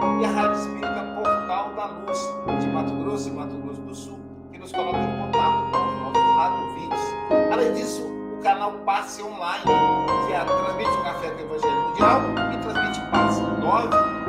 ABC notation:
X:1
M:12/8
L:1/16
Q:3/8=50
K:Fphr
V:1 name="Grand piano"
[dad']2 [ee']2 [ff']2 [ee']4 [dd']2 [Afa]8- [Afa] z2 [Gg] | [Afa]2 [Bb]2 [cc']2 [Bb]4 [Aa]2 [Ee]8- [Ee] z3 | [Bgb]2 [cc']2 [dd']2 [cc']4 [Bb]2 [ec'e']2 [ff']2 [gg']2 [fc'f']4 [ee']2 |]
V:2 name="Grand piano" clef=bass
[D,,F,A,D]12 [F,,,F,A,D]12 | [F,,,F,A,C]12 [A,,,F,A,C]12 | [G,,,G,B,E]12 [=A,,,F,CE]6 [A,,,F,CE]6 |]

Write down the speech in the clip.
e a Rádio Espírita Portal da Luz, de Mato Grosso e Mato Grosso do Sul, que nos coloca em contato com os nossos rádio ouvintes. Além disso, o canal Passe Online, que transmite o Café com o Evangelho Mundial e transmite Passe 9,